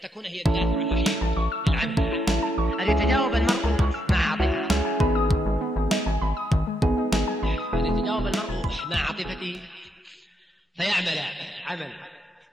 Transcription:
0.46 0.57 A1 loud
0.46 0.58 E3 medium
0.46 1.40 C#4 medium
0.46 1.40 E4 medium
0.46 1.40 A4 medium
0.46 kick loud
0.61 0.72 A1 loud
0.61 0.73 A3 medium
0.76 0.88 C#4 medium
0.91 1.03 A1 medium
0.91 1.03 E4 medium
1.06 1.19 E5 medium
1.06 snare loud
1.21 1.33 A1 medium
1.21 1.34 A5 medium
1.37 1.48 A1 medium
1.37 1.49 C#6 medium
1.52 1.64 E6 medium
1.67 1.78 A1 loud
1.67 1.79 E3 medium
1.67 kick loud
1.82 1.94 A3 medium
1.97 2.09 A1 medium
1.97 2.10 C#4 medium
1.97 2.21 C#4 medium
1.97 2.21 E4 medium
1.97 2.21 A4 medium
1.97 kick medium
2.12 2.25 E4 medium
2.27 2.39 A1 loud
2.27 2.75 C#4 medium
2.27 2.75 E4 medium
2.27 2.75 A4 medium
2.27 2.40 E5 medium
2.27 snare loud
2.43 2.55 A5 medium
2.58 2.69 A1 loud
2.58 2.70 C#6 medium
2.73 2.85 E6 medium
2.88 3.00 C#2 loud
2.88 3.00 E3 medium
2.88 3.82 C#4 medium
2.88 3.82 E4 medium
2.88 3.82 G#4 medium
3.03 3.15 C#2 loud
3.03 3.16 G#3 medium
3.18 3.31 C#4 medium
3.33 3.45 C#2 medium
3.33 3.46 E4 medium
3.49 3.61 E5 medium
3.49 snare loud
3.64 3.76 C#2 medium
3.64 3.76 G#5 medium
3.79 3.91 C#2 loud
3.79 3.91 C#6 medium
3.79 kick loud
3.94 4.07 E6 medium
4.09 4.21 C#2 loud
4.09 4.22 E3 medium
4.09 kick loud
4.25 4.37 G#3 medium
4.40 4.51 C#2 loud
4.40 4.52 C#4 medium
4.40 4.63 C#4 medium
4.40 4.63 E4 medium
4.40 4.63 F#4 medium
4.55 4.67 E4 medium
4.70 4.82 C#2 loud
4.70 5.00 C#4 medium
4.70 5.00 E4 medium
4.70 4.99 G#4 medium
4.70 4.82 E5 medium
4.70 snare loud
4.85 4.97 G#5 medium
5.00 5.35 G#1 loud
5.00 5.97 B3 medium
5.00 5.97 D#4 medium
5.00 5.97 G#4 medium
5.00 5.13 B5 medium
5.00 kick medium
5.15 5.28 D#6 medium
5.31 5.43 D#3 medium
5.31 kick loud
5.46 5.57 G#1 loud
5.46 5.58 G#3 medium
5.61 5.73 B3 medium
5.76 5.88 G#1 medium
5.76 5.88 D#4 medium
5.91 6.04 D#5 medium
5.91 snare loud
6.06 6.18 G#1 loud
6.06 6.19 G#5 medium
6.21 6.33 G#1 medium
6.21 6.34 B5 medium
6.37 6.49 D#6 medium
6.52 6.63 G#1 loud
6.52 6.64 D#3 medium
6.52 kick loud
6.67 6.79 G#3 medium
6.82 6.94 G#1 loud
6.82 7.06 B3 medium
6.82 6.94 B3 medium
6.82 7.06 D#4 medium
6.82 7.06 G#4 medium
6.82 kick medium
6.97 7.10 D#4 medium
7.12 7.24 G#1 loud
7.12 7.59 B3 medium
7.12 7.60 D#4 medium
7.12 7.59 G#4 medium
7.12 7.25 D#5 medium
7.12 snare loud
7.28 7.40 G#5 medium
7.43 7.54 G#1 medium
7.43 7.55 B5 medium
7.58 7.70 D#6 medium
7.73 7.85 E1 loud
7.73 7.85 E3 medium
7.73 8.67 B3 medium
7.73 8.67 E4 medium
7.73 8.67 G#4 medium
7.88 8.00 E1 medium
7.88 8.00 G#3 medium
8.03 8.16 B3 medium
8.18 8.30 E1 medium
8.18 8.31 E4 medium
8.34 8.46 E5 medium
8.34 snare loud
8.49 8.60 E1 medium
8.49 8.61 G#5 medium
8.64 8.76 E1 loud
8.64 8.76 B5 medium
8.64 kick loud
8.79 8.91 E6 medium
8.94 9.06 E1 loud
8.94 9.07 E3 medium
8.94 kick loud
9.09 9.22 G#3 medium
9.24 9.36 E1 loud
9.24 9.37 B3 medium
9.24 9.48 B3 medium
9.24 9.48 E4 medium
9.24 9.48 G#4 medium
9.24 9.53 E5 medium
9.40 9.52 E4 medium
9.55 9.66 E1 loud
9.55 10.02 B3 medium
9.55 10.02 E4 medium
9.55 10.02 G#4 medium
9.55 9.67 E5 medium
9.55 9.69 F#5 medium
9.55 snare medium
9.70 9.82 G#5 medium
9.70 9.84 G#5 medium
9.85 9.97 E1 medium
9.85 9.97 B5 medium
9.85 10.13 B5 medium
9.85 kick medium
10.00 10.13 E6 medium

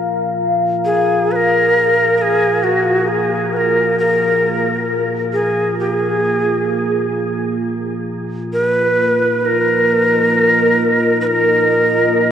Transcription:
0.00 12.31 A#3 medium
0.00 12.31 F4 medium
0.00 8.70 F5 medium
0.00 10.89 A#5 medium
0.85 1.33 G#4 medium
1.32 1.37 B4 medium
1.36 2.18 A#4 loud
2.18 2.65 G#4 medium
2.18 2.23 A#4 medium
2.63 3.10 F#4 medium
3.08 3.55 G#4 medium
3.53 3.98 A#4 medium
3.53 3.58 B4 medium
3.99 5.03 A#4 medium
5.33 5.75 G#4 medium
5.79 5.91 G4 medium
5.91 7.12 G#4 medium
8.41 12.31 D#5 medium
8.53 8.64 A#4 loud
8.64 9.47 B4 loud
9.45 11.20 A#4 loud
10.60 12.31 G#5 medium
11.21 11.29 B4 medium
11.27 12.31 A#4 loud

